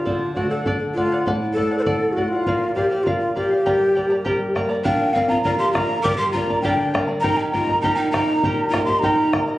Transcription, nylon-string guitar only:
\new Staff \with { instrumentName = "Nylon-string guitar" } { \time 2/4 \key g \minor \tempo 4 = 100 d8 a8 d'8 a8 | a,8 a8 d'8 a8 | bes,8 f8 d'8 f8 | g,8 bes8 g8 bes8 |
bes,8 <f bes d'>8 f,8 <f bes d'>8 | g,8 <g bes d'>8 d8 <g bes d'>8 | ees8 <bes ees' g'>8 bes,8 <bes ees' g'>8 | bes,8 <bes ees' g'>8 bes,8 <bes ees' g'>8 | }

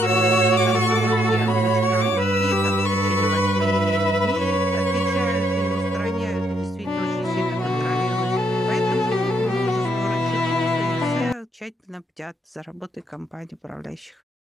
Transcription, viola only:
\new Staff \with { instrumentName = "Viola" } { \time 3/4 \key b \minor \tempo 4 = 80 cis''4 a'4 cis''4 | b'8 g'8 a'8 b'8 e''4 | cis''2~ cis''8 r8 | fis4 d8 fis4.~ |
fis4 g8 e4. | }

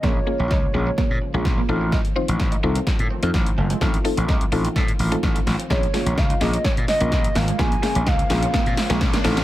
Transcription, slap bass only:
\new Staff \with { instrumentName = "Slap bass" } { \clef bass \time 4/4 \key bes \minor \tempo 4 = 127 bes,,8 r16 bes,,16 des,8 bes,,8 r16 bes,16 r16 bes,,16 bes,,8 a,,8~ | a,,8 r16 a,,16 a,,8 c,8 r16 a,16 r16 f,16 a,,8 ges,,8 | a,,8 r16 a,,16 c,8 a,,8 a,8 a,,8 a,,8 a,,16 r16 | bes,,8 r16 bes,,16 des,8 bes,,8 r16 bes,16 r16 bes,,16 bes,,8 aes,,8 |
bes,,8 r16 bes,,16 des,8 bes,,8 r16 bes,16 r16 bes,,16 bes,,8 a,,8 | }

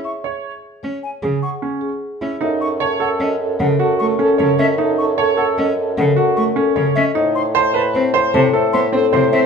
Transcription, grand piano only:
\new Staff \with { instrumentName = "Grand piano" } { \time 6/4 \key fis \minor \tempo 4 = 152 r8 cis''8 r2 gis'8 r8 cis'8 r4 e'8 | \key fis \dorian dis'8 r8 cis''8 a'8 r4. fis'8 r8 cis'8 cis''8 r8 | dis'8 r8 cis''8 a'8 r4. fis'8 r8 cis'8 cis''8 r8 | dis'8 r8 c''8 b'8 r8 c''8 r8 a'8 r8 c'8 c''8 r8 | }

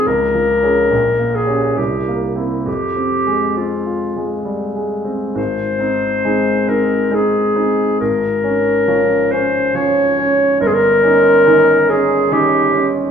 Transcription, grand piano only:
\new Staff \with { instrumentName = "Grand piano" } { \time 3/4 \key f \minor \tempo 4 = 69 \tuplet 3/2 { des,8 f8 <des' aes'>8 bes,,8 bes8 <des' g'>8 c,8 bes8 <c' e'>8 } | \tuplet 3/2 { f,8 c'8 aes8 c'8 f'8 aes8 g8 aes8 c'8 } | \key aes \major aes,,8 <c' ees'>8 <aes c' ees'>8 <c' ees'>8 <aes c' ees'>8 <c' ees'>8 | aes,,8 des'8 <f des'>8 des'8 <f des'>8 des'8 |
g,,8 <des' ees'>8 <ees des' ees'>8 <des' ees'>8 <ees des' ees'>8 <des' ees'>8 | }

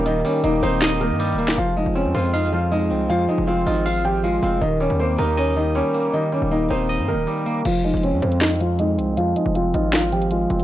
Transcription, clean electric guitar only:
\new Staff \with { instrumentName = "Clean electric guitar" } { \time 4/4 \key f \minor \tempo 4 = 158 <ees g bes ees''>8 g8 bes8 ees'8 ees''8 ees8 g8 bes8 | f8 aes8 c'8 f'8 f''8 f8 aes8 c'8 | f8 aes8 c'8 f'8 f''8 f8 aes8 c'8 | ees8 g8 bes8 ees'8 ees''8 ees8 g8 bes8 |
ees8 g8 bes8 ees'8 ees''8 ees8 g8 bes8 | f8 aes8 c'8 f'8 f''8 f8 aes8 c'8 | f8 aes8 c'8 f'8 f''8 f8 aes8 c'8 | }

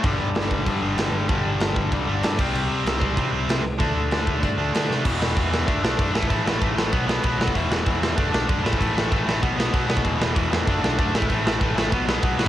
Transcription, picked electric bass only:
\new Staff \with { instrumentName = "Picked electric bass" } { \clef bass \time 4/4 \key e \minor \tempo 4 = 192 g,,8 g,8 g,,8 g,,8 g,8 g,,8 g,,8 g,,8 | g,,8 g,,8 g,,8 g,,8 c,8 g,,8 g,8 c,8 | c,8 c8 c,8 c,8 c8 c,8 c,8 c,8 | d,8 d,8 d,8 d,8 g,8 d,8 d8 c8 |
e,,8 e,,8 e,4 fis,,8 b,,8 fis,8 a,,8 | a,,8 a,,8 a,,8 a,,8 b,,4 b,,8 b,,8 | e,,8 e,,8 e,4 fis,,8 b,,8 fis,8 a,,8 | a,,8 a,,8 a,,8 a,,8 b,,4 b,,8 b,,8 |
e,,8 e,,8 e,4 fis,,8 b,,8 fis,8 a,,8 | a,,8 a,,8 a,,8 a,,8 b,,4 b,,8 b,,8 | }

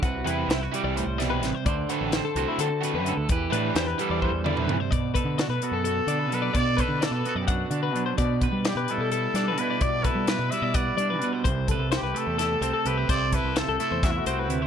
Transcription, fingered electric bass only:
\new Staff \with { instrumentName = "Fingered electric bass" } { \clef bass \time 7/8 \key e \minor \tempo 4 = 128 c,8 e,8 c,8 r16 c,8 c,8. a,,16 r16 | d,8 r16 a,,8 r16 c,16 r16 d8. fis,8 d,16 | e,8 a,8 e,8 r16 e,8 e,8. e16 r16 | b,8. d8 b,16 r16 fis,8. d8 b,8 |
b,8. d8 b,16 r16 fis,8. d8 b,8 | b,8. g8 b,16 r16 b,8. g8 b,8 | b,8. g8 b,16 r16 b,8. g8 b,8 | c,8. c,8 c,16 r16 e,8. c,16 r16 c,8 |
c,8. c,8 c,16 r16 e,8. c,8 d,8 | }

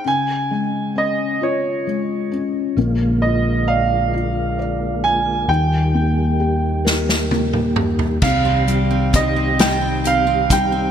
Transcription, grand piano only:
\new Staff \with { instrumentName = "Grand piano" } { \time 6/8 \key c \phrygian \tempo 4. = 44 aes''4 ees''8 des''4 r8 | r8 ees''8 f''4. aes''8 | g''2 r4 | f''4 ees''8 g''8 f''8 g''8 | }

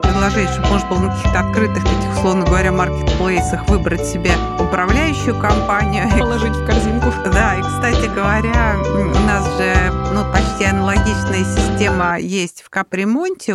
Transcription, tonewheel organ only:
<<
  \new Staff \with { instrumentName = "Tonewheel organ" } { \time 4/4 \key c \lydian \tempo 4 = 99 c'1 | d'1~ | d'1 | e'1 |
e'1 | }
  \new Staff \with { instrumentName = "Tonewheel organ" } { \clef bass \time 4/4 \key c \lydian << { g1 | a1 | b1~ | b1 |
c'1 | } \\ { e1 | fis1 | g1~ | g1~ |
g1 | } >> }
>>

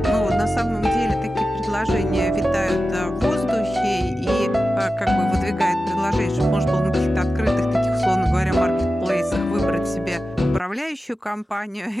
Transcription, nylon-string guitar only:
\new Staff \with { instrumentName = "Nylon-string guitar" } { \time 4/4 \key d \major \tempo 4 = 113 << { <ees' g' a'>4. <ees' g' a'>4 <ees' g' a'>4 <g d' fis'>8~ | <g d' fis'>8 r8 <g d' fis'>4 <g d' fis'>4. r8 | <g b cis'>4 r8 <g b cis'>2 <b e' fis'>8~ | <b e' fis'>4 <b e' fis'>4 <b e' fis'>2 |
<b d' g'>4 r8 <g cis' e'>2 <fis b e'>8 | } \\ { f2 c2 | e2 b,2 | a,2 e2 | d2 a,2 |
e2 a,2 | } >> }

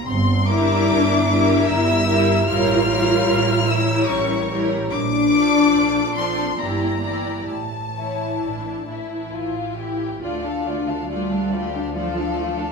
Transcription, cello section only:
\new Staff \with { instrumentName = "Cello section" } { \time 3/4 \key d \minor \tempo 4 = 73 c'8 d'4. e'4 | f'4. e'8 cis'8 r8 | d'4. c'8 bes4 | a2 r4 |
d4 g4 f4 | }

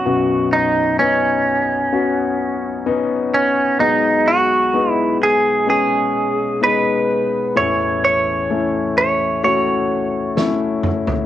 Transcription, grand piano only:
<<
  \new Staff \with { instrumentName = "Grand piano" } { \time 4/4 \key b \mixolydian \tempo 4 = 64 <b cis' fis'>4 <b cis' dis'>4 <b cis' fis'>4 <b cis' dis'>4 | <gis b dis'>4 <gis b dis'>4 <gis b cis'>4 <gis b dis'>4 | <a b cis' e'>4 <a cis' e'>4 <a cis' fis'>4 <a cis' e'>4 | }
  \new Staff \with { instrumentName = "Grand piano" } { \clef bass \time 4/4 \key b \mixolydian <b,, fis,>1 | <b,, b,>1 | <a,, e,>1 | }
>>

